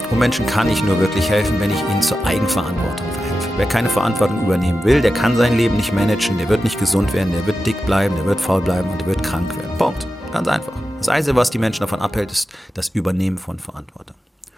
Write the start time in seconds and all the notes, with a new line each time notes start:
Already playing: G3 A#3 D#4 G4 C5 D#5
0.11 C2 D#3 C4 C5 D#5 G5, taiko
0.37 C2 G3 D#4 D#5 G5
0.64 D#2 D#3 G3 A#4 D#5 G5, taiko
0.91 D#2 D#5 G5
1.17 D#2 D#5 G5, taiko low
1.43 D#2 D#5 G5, taiko
1.69 D#2 D#3 G3 A#3 G4 A#4 D#5 G5
1.97 D#2 D#5 G5
2.23 D#2 D#3 C4 C5 D#5 G5, taiko
2.50 D#2 D#5 G5
2.64 D3 A#3 A#4
2.76 F1 F2 C3 F3 G#3 C4 F4 G#4 C5 F5, taiko
3.03 F1 F2 C5 F5
3.29 F1 F2 C5 F5, taiko low
3.56 F1 F2 C5 F5, taiko
3.82 F1 F2 C3 F3 C4 C5 F5
4.09 F1 F2 C5 F5, taiko mid
4.36 F1 F2 C5 F5, taiko high
4.63 F1 F2 C5 F5, taiko low
4.88 A#1 D#3 F3 A#3 D#4 A#4 D#5 F5, taiko
5.16 A#1 A#4 F5
5.43 A#1 A#4 F5, taiko low
5.69 A#1 A#4 F5, taiko
5.95 A#1 D#3 F3 A#3 F4 A#4 F5
6.22 A#1 A#4 F5
6.47 A#1 A#3 G4 F5 G5, taiko
6.51 A#4
6.76 A#1 A#4 F5
6.87 G#3 F4 F5
7.02 C2 D#3 G3 D#4 G4 C5 D#5, taiko
7.29 C2 G4 D#5
7.56 C2 G4 D#5, taiko low
7.83 C2 G4 D#5, taiko
8.08 C2 D#3 G3 C4 G4 C5 D#5
8.36 C2 G4 D#5
8.60 C2 G3 D#4 G4 D#5, taiko
8.89 C2 G4 D#5
9.15 D#2 D#3 G3 D#4 G4 A#4 D#5, taiko
9.42 D#2 G4 D#5
9.69 D#2 G4 D#5, taiko low
9.95 D#2 G4 D#5, taiko
10.21 D#2 D#3 G3 C4 G4 A#4 C5 D#5
10.48 D#2 G4 D#5
10.75 D#2 G4 D#5, taiko
11.03 D#2 D3 A#3 G4 A#4 D#5
11.28 F1 F2 C3 F3 G#3 C4 F4 G#4 C5 F5, taiko
11.57 F1 F2 G#4 C5
11.85 F1 F2 G#4 C5
12.12 F1 F2 G#4 C5, taiko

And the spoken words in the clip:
Und Menschen kann ich nur wirklich helfen, wenn ich ihnen zur Eigenverantwortung verhelfe. Wer keine Verantwortung übernehmen will, der kann sein Leben nicht managen, der wird nicht gesund werden, der wird dick bleiben, der wird faul bleiben und der wird krank werden. Punkt. Ganz einfach. Das Einzige, was die Menschen davon abhält, ist das Übernehmen von Verantwortung.